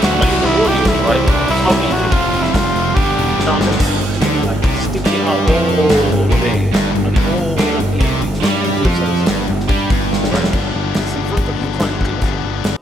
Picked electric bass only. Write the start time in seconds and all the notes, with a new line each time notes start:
0.03 D2
0.22 C2
0.44 C2
0.66 C2
0.86 C2
1.09 C2
1.27 C2
1.49 C2
1.70 C2
1.91 A1
2.13 F1
2.33 F1
2.55 F1
2.74 F1
2.97 G1
3.17 E1
3.37 G1
3.58 G1
3.80 G1
4.01 G1
4.21 D2
4.42 G1
4.64 C2
4.85 G1
5.06 G2
5.48 F2
5.90 G1
6.11 G1
6.32 A#1
6.53 G1
6.73 G1
6.95 G1
7.17 G1
7.38 G1
7.58 D2
7.79 G1
8.01 C2
8.21 G1
8.42 G2
8.86 F2
9.28 G1
9.50 G1
9.70 G2
9.91 G1
10.33 F1
10.53 G1
10.75 G1
10.95 G1
11.16 G1
11.38 G1
11.60 G1
11.81 G1
12.01 G1
12.23 G1
12.44 G1
12.64 G1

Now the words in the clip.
But in the morning, right, stop eating. Now let's see, can you like stick it out all day and all evening until sunset? Right? It's in front of you, you can't eat it.